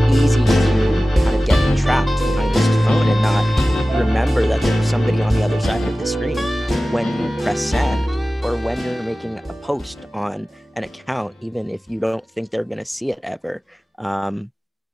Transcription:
Already playing: A1 C4 D4 F#4 A4
0.12 C4 E4 F#4 A4, closed hi-hat
0.46 G1 A3 C4 E4 F#4 A4, snare, closed hi-hat
0.80 C4 E4 F#4 A4
1.16 C4 E4 F#4 C5, kick, closed hi-hat
1.50 F#1 D3 A3 A#3 C4 C#4 D#4 E4 F#4 G4 C5 D5, kick, closed hi-hat
1.83 A3 C4 D4 E4 F#4 A4 D5
2.07 C5
2.20 C4 E4 F#4 B4 C5, closed hi-hat
2.39 A#4
2.54 A1 C4 E4 F#4 A4 C5, snare, closed hi-hat
2.58 A3
2.89 D3 A3 C4 E4 F#4 A4 C5
3.23 C4 E4 F#4 A4, snare, closed hi-hat
3.57 C2 D3 A3 C4 E4 F#4 A4, kick, closed hi-hat
3.89 C4 E4 F#4 A4 E5
3.94 F5
4.27 C4 E4 F#4 A4, closed hi-hat
4.61 A1 A3 C4 E4 F#4 A4, snare, closed hi-hat
4.97 C4 E4 F#4 A4
5.30 C4 E4 F#4 A4, kick, closed hi-hat
5.49 D5
5.62 B1 G2 F3 B3 D4 F4 G4 A4, kick, closed hi-hat
5.66 B3 D4
5.99 B3 D4 F4 A4 B4
6.32 B3 D4 F4 A4, closed hi-hat
6.37 D5
6.68 D2 F3 B3 D4 F4 G4 A#4, snare, closed hi-hat
7.02 G2 F3 B3 D4 F4 A4
7.37 B3 D4 F4 G4 B4, closed hi-hat
7.41 snare
7.71 C2 C3 G3 A#3 C4 D4 E4 G4 A#4, kick, closed hi-hat
8.06 D4 E4 G4 A#4
8.41 D4 E4 G4 A#4, closed hi-hat
8.75 E2 G3 A#3 D4 E4 G4 A#4, snare, closed hi-hat
9.09 D4 E4 G4 A#4
9.43 D4 E4 G4 A#4 C#5, kick, closed hi-hat
9.48 D5
9.64 F5
9.79 D2 D3 F#3 A3 C4 D4 E4 F#4 A4 D5, kick, closed hi-hat
9.97 D5
10.14 C4 E4 F#4 A4 F5
10.33 D5
10.48 C4 E4 F#4 A4 C#5, closed hi-hat
10.52 D5
10.83 G2 A3 C4 E4 F#4 A4 D5, snare, closed hi-hat
11.17 D3 A3 C4 E4 F4 F#4 B4
11.52 C4 E4 F#4 A4 C5, closed hi-hat
11.86 F#2 D3 A3 C4 E4 F#4 A4 A#4, kick, closed hi-hat
12.21 C4 E4 F#4 C5
12.54 C4 E4 F#4 A4 C5, closed hi-hat
12.89 E2 A3 C4 E4 F#4 B4
12.93 snare
13.11 snare
13.23 C4 E4 F#4 B4, snare
13.27 D5
13.45 snare
13.58 C4 E4 F#4 A4, snare
13.64 D5
13.79 snare

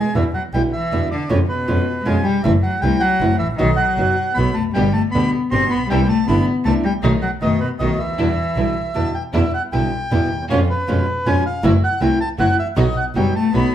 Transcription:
Already playing: G#3 G#5
0.14 E2 B2 D3 E3 G3 B3 E4 E5
0.34 F#3 F#5
0.53 B1 B2 D3 G3 B3 E4 G5
0.72 E3 E5
0.92 E2 B2 D3 G3 B3 E4
1.11 D3 D5
1.29 F2 B2 C#3 F3 G#3 C#4 F4 C#5
1.47 B2 B4
1.67 F2 B2 F3 G#3 C#4 F4
2.04 F2 B2 F3 G#3 C#4 F4 G#5
2.23 G3 G5
2.43 F#1 E3 A3 C4 E4 E5
2.62 F#3 F#5
2.81 C2 E3 G3 A3 C4 E4 G5
3.00 F#3 F#5
3.21 F#1 E3 A3 C4 E4
3.38 A1 E3 E5
3.57 B1 B2 D#3 F#3 B3 D#4 F#4 D#5
3.76 F#3 F#5
3.97 F#1 B2 F#3 B3 D#4 F#4
4.34 B1 B2 F#3 B3 D#4 F#4 B5
4.53 F1 A3 A5
4.73 G1 B2 D3 G3 B3 D4 G4 G5
4.93 A3 A5
5.11 D2 B2 D3 G3 B3 D4 G4 B5
5.50 G1 B2 D3 G3 B3 C4 D4 G4 C6
5.70 A#1 B3 B5
5.88 C2 C3 E3 G3 C4 D4 E4 G5
6.08 A3 A5
6.27 G1 C3 E3 G3 B3 C4 D4 E4 B5
6.64 C2 C3 E3 G3 A3 C4 D4 E4 A5
6.84 G3 G5
7.03 B1 B2 D#3 A3 B3 D#4 F#4 D#5
7.22 F#3 F#5
7.41 F#1 B2 D#3 A3 B3 D#4 F#4 D#5
7.60 B2 B4
7.79 B1 B2 D#3 A3 B3 D#4 F#4 D#5
7.99 D2 E3 E5
8.18 E2 B2 D3 G3 B3 D4 E4
8.56 B1 B2 D3 G3 B3 D4 E4
8.94 E2 B2 D3 G3 B3 D4 E4 A5
9.14 G5
9.33 E2 B2 D3 G3 B3 D4 E4 E5
9.54 F#5
9.72 B1 B2 D3 G3 B3 D4 E4 G5
10.11 E2 B2 D3 G3 B3 D4 E4
10.31 D#2
10.49 F2 B2 F3 G#3 B3 C#4 F4 C#5
10.70 B4
10.88 F2 B2 F3 G#3 B3 C#4 F4
11.26 F2 B2 F3 G#3 B3 C#4 F4 G#5
11.46 F5
11.63 F#1 E3 A3 C4 E4 F#4 E5
11.84 F#5
12.00 C2 E3 A3 C4 E4 F#4 G5
12.21 A5
12.38 F#1 E3 A3 C4 E4 F#4 F#5
12.59 E5
12.76 B1 B2 F#3 B3 D#4 F#4 D#5
12.97 F#5
13.15 F#1 B2 F#3 G3 B3 D#4 F#4 G5
13.35 A3 A5
13.53 B1 B2 F#3 B3 D#4 F#4 B5

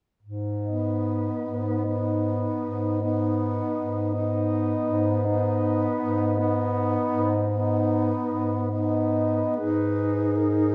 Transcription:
0.23 G#2
0.63 B3 D#4 D#5
1.46 G#2
1.83 B3 D#4 D#5
2.62 G#2
3.01 B3 D#4 D#5
3.76 G#2
4.13 B3 D#4 D#5
4.88 G#2
5.25 B3 D#4 D#5
6.01 G#2
6.35 D#4 D#5
6.39 B3
7.10 G#2
7.48 B3 D#4 D#5
8.26 G#2
8.70 B3 D#4 D#5
9.57 G#2 D#4 G#4 B4
10.37 A#4

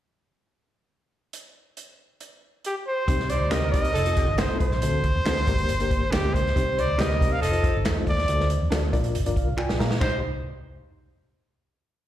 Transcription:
1.33 closed hi-hat
1.77 closed hi-hat
2.21 closed hi-hat
2.65 G4, closed hi-hat
2.88 C5
3.07 C2 C3 C4 D#4 G4 C5, kick, closed hi-hat
3.20 snare
3.30 G3 D#4 C5 D5, closed hi-hat
3.40 D2
3.51 D2 G3 C4 D#4 G4 A#4 C5 D#5, finger snap, snare, closed hi-hat
3.72 C2 C4 D#4 G4 C5 D#5, kick, closed hi-hat
3.85 closed hi-hat
3.94 F1 F3 D#4 A4, closed hi-hat
4.06 C4 D#4 F4 A4, closed hi-hat
4.17 kick, closed hi-hat
4.28 G1
4.38 D#4 A4 C5, finger snap, snare, closed hi-hat
4.50 C4 D#4 F4 A4
4.60 C2 C5, kick, closed hi-hat
4.71 A#1, snare
4.82 D2 D3 C4 D4 F#4 A4, closed hi-hat
5.04 kick, closed hi-hat
5.15 E2
5.25 D2 C4 D4 F#4 A4 C5, finger snap, snare, closed hi-hat
5.47 G1 G2 A#3 D4 G4 A#4, kick, closed hi-hat
5.58 closed hi-hat
5.68 G1, closed hi-hat
5.80 A#3 D4 G4 A#4, closed hi-hat
5.91 kick, closed hi-hat
6.01 G#1
6.12 D2 D4 G4 A#4, finger snap, snare, closed hi-hat
6.24 A#3 D4 G4 A#4
6.34 C#2 C5, kick, closed hi-hat
6.46 snare
6.56 C2 C3 C4 D#4 G4 C5, kick, closed hi-hat
6.76 G3 D#4 C5 D5, closed hi-hat
6.88 D2
6.98 D2 G3 C4 D#4 G4 A#4 C5 D#5, finger snap, snare, closed hi-hat
7.20 C2 C4 D#4 G4 C5, kick, closed hi-hat
7.32 F5
7.42 F1 F3 D#4 A4 D#5, closed hi-hat
7.52 D#4 F4 A4 C5, closed hi-hat
7.64 kick, closed hi-hat
7.75 G1
7.85 E2 D#4 A4 C5, finger snap, snare, closed hi-hat
7.96 D#4 F4 A4 C5
8.07 D#2 D5, kick, open hi-hat
8.18 snare
8.28 D2 D3 D4 F#4 A4 C5, closed hi-hat
8.40 snare
8.50 closed hi-hat
8.62 E2
8.70 D2 D4 F#4 A4 C5 D5, finger snap, snare, closed hi-hat
8.93 A#1 A#2 D4 F4 A#4 D5, kick, closed hi-hat
9.04 closed hi-hat
9.15 F1, closed hi-hat
9.26 G1 D4 F4 A#4 D5, closed hi-hat
9.36 F5, kick, closed hi-hat
9.48 C2
9.57 F4 A#4 D5 G5 G#5, finger snap, muted fingered electric bass stroke
9.69 A#1, snare
9.79 A#2 F5 A#5, snare
9.91 snare
10.00 C2 G3 D#4 G4 C5 D#5, finger snap, kick, crash

